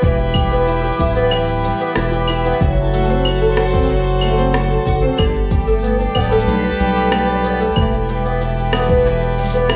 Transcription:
Already playing: E3 E4 G4 B4
0.02 E1 E3, kick, shaker
0.19 shaker
0.34 G3, kick, claves, shaker
0.51 B3, shaker
0.67 E4, shaker
0.83 G4, shaker
0.99 D1 E4, kick, shaker
1.15 B3, shaker
1.31 E3, claves, shaker
1.48 shaker
1.63 G3, shaker
1.80 B3, shaker
1.96 E1 E4, cross-stick, shaker
2.12 G4, shaker
2.28 E4, claves, shaker
2.45 B3, shaker
2.60 F#1 F#3, kick, shaker
2.78 A4, shaker
2.93 A3 F#4, shaker
3.09 C4, shaker
3.25 F#4, claves, shaker
3.41 A4, shaker
3.49 C5
3.57 F#4, cross-stick, shaker
3.62 shaker
3.66 shaker
3.70 C4, kick, shaker
3.74 shaker
3.78 shaker
3.82 shaker
3.86 F#3, shaker
3.91 shaker
4.06 shaker
4.21 A3, claves, shaker
4.37 C4, shaker
4.53 F#4, cross-stick, shaker
4.70 A4, shaker
4.86 F#1 F#4, kick, shaker
5.01 C4
5.18 G1 D3 G3, kick, claves, shaker
5.35 shaker
5.50 G3, kick, shaker
5.57 G4
5.67 A3, shaker
5.83 B3, shaker
5.99 D4, shaker
6.15 D1 B3, kick, claves, shaker
6.24 shaker
6.29 A3 B4, shaker
6.40 shaker
6.47 B1 D3, shaker
6.64 shaker
6.80 B1 G3, shaker
6.96 A3, shaker
7.12 B3, cross-stick, claves, shaker
7.28 D4, shaker
7.44 B3, shaker
7.60 A3, shaker
7.76 E1 E3, kick, claves, shaker
7.93 shaker
8.01 E4
8.08 G3, shaker
8.25 B3, shaker
8.41 E4, shaker
8.57 G4, shaker
8.73 B3, cross-stick, claves, shaker
8.89 B3, kick, shaker
9.05 E3, shaker
9.22 shaker
9.38 G3, shaker
9.41 shaker
9.43 shaker
9.45 shaker
9.48 shaker
9.50 shaker
9.52 B3, shaker
9.70 E4, cross-stick, claves, shaker

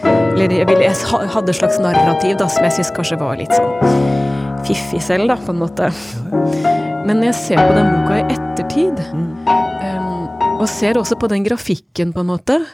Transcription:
0.03 G2 A#2 E3 E5
0.07 C#4 A#4
0.68 C#5
1.63 D#5
1.94 A#4 G5
2.56 E5
3.50 B4 F5
3.81 C#2 C#3 B3 F4
6.32 D#3 C#4 F4
6.64 F5
7.57 D#2 D#3 C#4 F#4 C#5 F#5
9.47 F#5 A#5
10.41 A#5

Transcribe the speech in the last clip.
Eller jeg, ville, jeg hadde et slags narrativ da, som jeg syns kanskje var litt sånn fiffig selv, da, på en måte. Ja, ja, ja. Men når jeg ser på den boka i ettertid, mm. um, og ser også på den grafikken, på en måte,